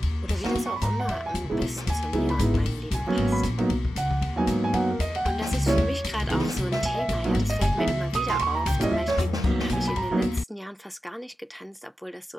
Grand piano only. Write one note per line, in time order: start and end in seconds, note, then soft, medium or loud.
0.44 0.54 A#3 medium
0.44 0.54 B3 medium
0.44 0.55 D#4 medium
0.44 0.55 F#4 medium
0.66 0.73 C#6 medium
0.76 0.83 B5 medium
0.82 0.97 A#5 medium
1.00 1.09 F#5 medium
1.10 1.24 E5 medium
1.26 1.32 G#5 medium
1.50 1.59 G#3 medium
1.50 1.59 B3 medium
1.50 1.60 D#4 medium
1.50 1.60 E4 medium
1.90 2.26 G#5 medium
2.13 2.26 G#3 medium
2.13 2.27 B3 medium
2.13 2.27 D#4 medium
2.13 2.27 E4 medium
2.30 2.39 B5 medium
2.40 2.53 G#3 medium
2.40 2.53 B3 medium
2.40 2.53 D#4 medium
2.40 2.54 E4 medium
2.94 3.31 G#5 medium
3.07 3.41 F#3 medium
3.07 3.41 A#3 medium
3.07 3.42 B3 medium
3.07 3.42 C#4 medium
3.32 3.43 B5 loud
3.58 3.68 F#3 medium
3.58 3.68 A#3 medium
3.58 3.68 B3 medium
3.58 3.69 D#4 medium
3.98 4.35 F#5 medium
4.36 4.71 F#3 medium
4.36 4.72 A#3 medium
4.36 4.72 B3 medium
4.36 4.72 D#4 medium
4.36 4.44 G#5 medium
4.64 4.74 G#5 loud
4.73 4.87 F#3 medium
4.73 4.87 A#3 medium
4.73 4.87 B3 medium
4.73 4.88 D#4 medium
4.73 4.88 F#5 medium
4.90 5.00 A#4 medium
5.01 5.15 D#5 medium
5.16 5.26 F#5 medium
5.25 5.64 G5 medium
5.66 5.76 G3 medium
5.66 5.76 A#3 medium
5.66 5.77 C#4 medium
5.66 5.77 E4 medium
5.66 6.02 C#5 medium
6.30 6.44 E3 medium
6.30 6.44 G#3 medium
6.30 6.44 B3 medium
6.30 6.44 D#4 medium
6.72 6.82 E5 medium
6.85 6.99 G#5 medium
6.95 6.97 D#5 medium
6.95 7.23 E5 medium
7.25 7.34 F#3 medium
7.25 7.34 A#3 medium
7.25 7.35 B3 medium
7.25 7.35 D#4 medium
7.50 7.60 D#5 medium
7.62 7.76 G#5 loud
7.77 7.86 E3 medium
7.77 7.87 G#3 medium
7.77 7.87 B3 medium
7.77 7.87 D#4 medium
7.77 8.02 E5 medium
8.15 8.29 D#6 loud
8.30 8.40 C6 loud
8.41 8.55 C#6 loud
8.55 8.65 A#5 medium
8.67 8.81 G5 medium
8.80 8.90 G3 medium
8.80 8.90 A#3 medium
8.80 8.90 C#4 medium
8.80 8.91 E4 medium
8.80 8.92 D#5 medium
8.93 9.07 E5 loud
9.08 9.14 C#5 medium
9.44 9.82 F#3 medium
9.44 9.83 A#3 soft
9.44 9.83 B3 soft
9.44 9.83 D#4 medium
9.73 9.86 G#5 medium
9.88 9.97 B5 loud
9.97 10.11 A#5 medium
10.11 10.21 F#3 medium
10.11 10.22 A#3 medium
10.11 10.21 B3 medium
10.11 10.22 D#4 medium